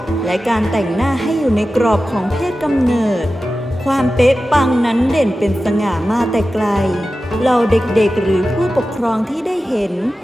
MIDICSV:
0, 0, Header, 1, 3, 480
1, 0, Start_track
1, 0, Tempo, 371287
1, 106, Time_signature, 12, 3, 24, 8
1, 11604, End_track
2, 0, Start_track
2, 0, Title_t, "Kora"
2, 0, Program_c, 0, 46
2, 0, Note_on_c, 0, 47, 65
2, 0, Note_on_c, 0, 57, 81
2, 0, Note_on_c, 0, 71, 59
2, 0, Note_on_c, 0, 74, 62
2, 0, Note_on_c, 0, 76, 54
2, 94, Note_on_c, 0, 45, 78
2, 171, Note_off_c, 0, 47, 0
2, 341, Note_on_c, 0, 78, 66
2, 486, Note_off_c, 0, 76, 0
2, 525, Note_off_c, 0, 57, 0
2, 582, Note_on_c, 0, 76, 63
2, 814, Note_on_c, 0, 52, 76
2, 826, Note_off_c, 0, 74, 0
2, 1066, Note_on_c, 0, 74, 55
2, 1459, Note_off_c, 0, 71, 0
2, 1531, Note_off_c, 0, 45, 0
2, 1545, Note_on_c, 0, 45, 64
2, 1549, Note_on_c, 0, 73, 54
2, 1588, Note_off_c, 0, 78, 0
2, 1919, Note_off_c, 0, 76, 0
2, 2017, Note_off_c, 0, 74, 0
2, 2022, Note_on_c, 0, 74, 52
2, 2249, Note_off_c, 0, 45, 0
2, 2257, Note_off_c, 0, 73, 0
2, 2263, Note_on_c, 0, 73, 57
2, 2264, Note_on_c, 0, 45, 69
2, 2748, Note_on_c, 0, 69, 59
2, 2997, Note_on_c, 0, 50, 84
2, 3051, Note_off_c, 0, 45, 0
2, 3051, Note_off_c, 0, 52, 0
2, 3074, Note_off_c, 0, 73, 0
2, 3232, Note_on_c, 0, 71, 62
2, 3454, Note_off_c, 0, 74, 0
2, 3471, Note_off_c, 0, 69, 0
2, 3476, Note_on_c, 0, 69, 64
2, 3721, Note_on_c, 0, 57, 71
2, 3954, Note_on_c, 0, 68, 62
2, 4425, Note_on_c, 0, 47, 76
2, 4427, Note_on_c, 0, 74, 58
2, 4491, Note_off_c, 0, 50, 0
2, 4821, Note_off_c, 0, 71, 0
2, 4906, Note_on_c, 0, 76, 57
2, 5134, Note_off_c, 0, 47, 0
2, 5144, Note_off_c, 0, 74, 0
2, 5149, Note_on_c, 0, 47, 67
2, 5149, Note_on_c, 0, 74, 60
2, 5179, Note_off_c, 0, 69, 0
2, 5635, Note_on_c, 0, 71, 59
2, 5717, Note_off_c, 0, 68, 0
2, 5875, Note_on_c, 0, 45, 80
2, 5929, Note_off_c, 0, 47, 0
2, 6107, Note_on_c, 0, 78, 65
2, 6242, Note_off_c, 0, 76, 0
2, 6303, Note_off_c, 0, 57, 0
2, 6340, Note_on_c, 0, 76, 66
2, 6581, Note_off_c, 0, 74, 0
2, 6583, Note_on_c, 0, 52, 73
2, 7225, Note_off_c, 0, 71, 0
2, 7295, Note_off_c, 0, 45, 0
2, 7309, Note_on_c, 0, 73, 55
2, 7310, Note_on_c, 0, 45, 72
2, 7354, Note_off_c, 0, 78, 0
2, 7677, Note_off_c, 0, 76, 0
2, 7783, Note_on_c, 0, 74, 56
2, 7999, Note_off_c, 0, 45, 0
2, 8012, Note_off_c, 0, 73, 0
2, 8014, Note_on_c, 0, 45, 68
2, 8017, Note_on_c, 0, 73, 60
2, 8501, Note_on_c, 0, 69, 61
2, 8735, Note_on_c, 0, 50, 80
2, 8807, Note_off_c, 0, 45, 0
2, 8807, Note_off_c, 0, 52, 0
2, 8812, Note_off_c, 0, 73, 0
2, 8863, Note_on_c, 0, 78, 69
2, 8965, Note_on_c, 0, 80, 71
2, 9043, Note_off_c, 0, 69, 0
2, 9086, Note_off_c, 0, 78, 0
2, 9091, Note_on_c, 0, 78, 65
2, 9212, Note_on_c, 0, 76, 68
2, 9216, Note_off_c, 0, 74, 0
2, 9339, Note_on_c, 0, 74, 67
2, 9450, Note_on_c, 0, 57, 74
2, 9451, Note_on_c, 0, 73, 62
2, 9528, Note_off_c, 0, 80, 0
2, 9577, Note_off_c, 0, 74, 0
2, 9582, Note_on_c, 0, 74, 71
2, 9709, Note_off_c, 0, 76, 0
2, 9714, Note_on_c, 0, 76, 53
2, 9821, Note_off_c, 0, 74, 0
2, 9826, Note_on_c, 0, 74, 71
2, 9904, Note_off_c, 0, 73, 0
2, 9946, Note_on_c, 0, 73, 69
2, 10063, Note_on_c, 0, 71, 64
2, 10183, Note_on_c, 0, 47, 65
2, 10184, Note_on_c, 0, 69, 65
2, 10247, Note_off_c, 0, 50, 0
2, 10303, Note_on_c, 0, 68, 73
2, 10338, Note_off_c, 0, 78, 0
2, 10380, Note_off_c, 0, 57, 0
2, 10416, Note_off_c, 0, 71, 0
2, 10422, Note_on_c, 0, 71, 61
2, 10537, Note_off_c, 0, 69, 0
2, 10542, Note_on_c, 0, 69, 67
2, 10619, Note_off_c, 0, 68, 0
2, 10658, Note_on_c, 0, 68, 60
2, 10777, Note_on_c, 0, 66, 63
2, 10884, Note_off_c, 0, 47, 0
2, 10896, Note_off_c, 0, 69, 0
2, 10898, Note_on_c, 0, 47, 68
2, 10901, Note_on_c, 0, 69, 56
2, 10978, Note_off_c, 0, 68, 0
2, 11015, Note_on_c, 0, 68, 65
2, 11050, Note_off_c, 0, 76, 0
2, 11124, Note_off_c, 0, 66, 0
2, 11129, Note_on_c, 0, 66, 64
2, 11239, Note_on_c, 0, 64, 62
2, 11259, Note_off_c, 0, 74, 0
2, 11369, Note_on_c, 0, 62, 69
2, 11446, Note_off_c, 0, 73, 0
2, 11486, Note_on_c, 0, 61, 58
2, 11590, Note_off_c, 0, 69, 0
2, 11604, Note_off_c, 0, 47, 0
2, 11604, Note_off_c, 0, 61, 0
2, 11604, Note_off_c, 0, 62, 0
2, 11604, Note_off_c, 0, 64, 0
2, 11604, Note_off_c, 0, 66, 0
2, 11604, Note_off_c, 0, 68, 0
2, 11604, Note_off_c, 0, 71, 0
2, 11604, End_track
3, 0, Start_track
3, 0, Title_t, "Djembe"
3, 1, Note_on_c, 9, 62, 20
3, 110, Note_off_c, 9, 62, 0
3, 110, Note_on_c, 9, 62, 59
3, 110, Note_on_c, 9, 64, 62
3, 218, Note_on_c, 9, 63, 45
3, 239, Note_off_c, 9, 62, 0
3, 239, Note_off_c, 9, 64, 0
3, 348, Note_off_c, 9, 63, 0
3, 717, Note_on_c, 9, 64, 47
3, 834, Note_on_c, 9, 62, 71
3, 834, Note_on_c, 9, 63, 68
3, 846, Note_off_c, 9, 64, 0
3, 963, Note_off_c, 9, 62, 0
3, 963, Note_off_c, 9, 63, 0
3, 1309, Note_on_c, 9, 63, 59
3, 1309, Note_on_c, 9, 64, 68
3, 1429, Note_on_c, 9, 62, 22
3, 1438, Note_off_c, 9, 63, 0
3, 1438, Note_off_c, 9, 64, 0
3, 1548, Note_off_c, 9, 62, 0
3, 1548, Note_on_c, 9, 62, 64
3, 1678, Note_off_c, 9, 62, 0
3, 1921, Note_on_c, 9, 63, 52
3, 1921, Note_on_c, 9, 64, 53
3, 2050, Note_off_c, 9, 63, 0
3, 2050, Note_off_c, 9, 64, 0
3, 2264, Note_on_c, 9, 62, 66
3, 2391, Note_off_c, 9, 62, 0
3, 2391, Note_on_c, 9, 62, 25
3, 2493, Note_off_c, 9, 62, 0
3, 2493, Note_on_c, 9, 62, 20
3, 2493, Note_on_c, 9, 63, 65
3, 2493, Note_on_c, 9, 64, 65
3, 2622, Note_off_c, 9, 62, 0
3, 2622, Note_off_c, 9, 63, 0
3, 2622, Note_off_c, 9, 64, 0
3, 2977, Note_on_c, 9, 62, 66
3, 2977, Note_on_c, 9, 64, 62
3, 3100, Note_on_c, 9, 63, 49
3, 3106, Note_off_c, 9, 62, 0
3, 3106, Note_off_c, 9, 64, 0
3, 3229, Note_off_c, 9, 63, 0
3, 3581, Note_on_c, 9, 64, 45
3, 3703, Note_on_c, 9, 62, 71
3, 3703, Note_on_c, 9, 63, 67
3, 3710, Note_off_c, 9, 64, 0
3, 3818, Note_off_c, 9, 62, 0
3, 3818, Note_on_c, 9, 62, 19
3, 3832, Note_off_c, 9, 63, 0
3, 3947, Note_off_c, 9, 62, 0
3, 4183, Note_on_c, 9, 63, 60
3, 4183, Note_on_c, 9, 64, 62
3, 4304, Note_on_c, 9, 62, 20
3, 4312, Note_off_c, 9, 63, 0
3, 4312, Note_off_c, 9, 64, 0
3, 4419, Note_off_c, 9, 62, 0
3, 4419, Note_on_c, 9, 62, 62
3, 4548, Note_off_c, 9, 62, 0
3, 4793, Note_on_c, 9, 63, 48
3, 4793, Note_on_c, 9, 64, 52
3, 4922, Note_off_c, 9, 63, 0
3, 4922, Note_off_c, 9, 64, 0
3, 5157, Note_on_c, 9, 62, 64
3, 5280, Note_off_c, 9, 62, 0
3, 5280, Note_on_c, 9, 62, 20
3, 5387, Note_off_c, 9, 62, 0
3, 5387, Note_on_c, 9, 62, 19
3, 5387, Note_on_c, 9, 63, 65
3, 5387, Note_on_c, 9, 64, 63
3, 5517, Note_off_c, 9, 62, 0
3, 5517, Note_off_c, 9, 63, 0
3, 5517, Note_off_c, 9, 64, 0
3, 5873, Note_on_c, 9, 62, 59
3, 5873, Note_on_c, 9, 64, 60
3, 5989, Note_on_c, 9, 63, 46
3, 6002, Note_off_c, 9, 62, 0
3, 6002, Note_off_c, 9, 64, 0
3, 6118, Note_off_c, 9, 63, 0
3, 6467, Note_on_c, 9, 64, 44
3, 6592, Note_on_c, 9, 62, 70
3, 6592, Note_on_c, 9, 63, 70
3, 6597, Note_off_c, 9, 64, 0
3, 6722, Note_off_c, 9, 62, 0
3, 6722, Note_off_c, 9, 63, 0
3, 7078, Note_on_c, 9, 63, 63
3, 7078, Note_on_c, 9, 64, 58
3, 7185, Note_on_c, 9, 62, 21
3, 7207, Note_off_c, 9, 63, 0
3, 7207, Note_off_c, 9, 64, 0
3, 7308, Note_off_c, 9, 62, 0
3, 7308, Note_on_c, 9, 62, 61
3, 7437, Note_off_c, 9, 62, 0
3, 7660, Note_on_c, 9, 63, 55
3, 7660, Note_on_c, 9, 64, 47
3, 7790, Note_off_c, 9, 63, 0
3, 7790, Note_off_c, 9, 64, 0
3, 8024, Note_on_c, 9, 62, 63
3, 8143, Note_off_c, 9, 62, 0
3, 8143, Note_on_c, 9, 62, 22
3, 8267, Note_off_c, 9, 62, 0
3, 8267, Note_on_c, 9, 62, 19
3, 8267, Note_on_c, 9, 63, 63
3, 8267, Note_on_c, 9, 64, 61
3, 8396, Note_off_c, 9, 62, 0
3, 8396, Note_off_c, 9, 63, 0
3, 8396, Note_off_c, 9, 64, 0
3, 8750, Note_on_c, 9, 62, 58
3, 8750, Note_on_c, 9, 64, 53
3, 8877, Note_on_c, 9, 63, 49
3, 8879, Note_off_c, 9, 62, 0
3, 8879, Note_off_c, 9, 64, 0
3, 9006, Note_off_c, 9, 63, 0
3, 9108, Note_on_c, 9, 62, 22
3, 9237, Note_off_c, 9, 62, 0
3, 9355, Note_on_c, 9, 64, 40
3, 9480, Note_on_c, 9, 62, 69
3, 9480, Note_on_c, 9, 63, 71
3, 9485, Note_off_c, 9, 64, 0
3, 9610, Note_off_c, 9, 62, 0
3, 9610, Note_off_c, 9, 63, 0
3, 9953, Note_on_c, 9, 63, 64
3, 9953, Note_on_c, 9, 64, 55
3, 10083, Note_off_c, 9, 63, 0
3, 10083, Note_off_c, 9, 64, 0
3, 10202, Note_on_c, 9, 62, 64
3, 10331, Note_off_c, 9, 62, 0
3, 10450, Note_on_c, 9, 64, 41
3, 10579, Note_off_c, 9, 64, 0
3, 10698, Note_on_c, 9, 64, 41
3, 10827, Note_off_c, 9, 64, 0
3, 10919, Note_on_c, 9, 64, 51
3, 11048, Note_off_c, 9, 64, 0
3, 11163, Note_on_c, 9, 62, 49
3, 11292, Note_off_c, 9, 62, 0
3, 11405, Note_on_c, 9, 62, 53
3, 11534, Note_off_c, 9, 62, 0
3, 11604, End_track
0, 0, End_of_file